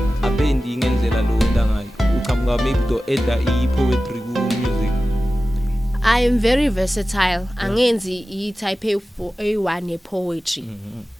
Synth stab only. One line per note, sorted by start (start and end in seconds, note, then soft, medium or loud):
0.00 0.10 G3 medium
0.00 0.10 B3 medium
0.00 0.11 E4 loud
0.39 0.54 G3 medium
0.39 0.54 B3 medium
0.39 0.54 E4 medium
0.82 0.98 G3 medium
0.82 0.99 B3 medium
0.82 0.99 E4 medium
1.11 2.20 A3 medium
1.11 2.20 C4 medium
1.11 2.21 G4 loud
2.29 2.46 A3 medium
2.29 2.46 C4 medium
2.29 2.46 F4 loud
2.74 2.89 A3 medium
2.74 2.89 C4 medium
2.74 2.89 F4 medium
3.17 3.34 A3 medium
3.17 3.34 C4 medium
3.17 3.34 F4 medium
3.46 4.55 G3 medium
3.46 4.56 C4 medium
3.46 4.56 E4 loud
4.64 8.45 G3 medium
4.64 8.46 B3 medium
4.64 8.46 E4 loud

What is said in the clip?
abendi ngendlela lo wenda ngayo. Uchamuka maybe to add i poetry ku music i am very versatile. Angenzi i-type A1 ye poetry Mhm.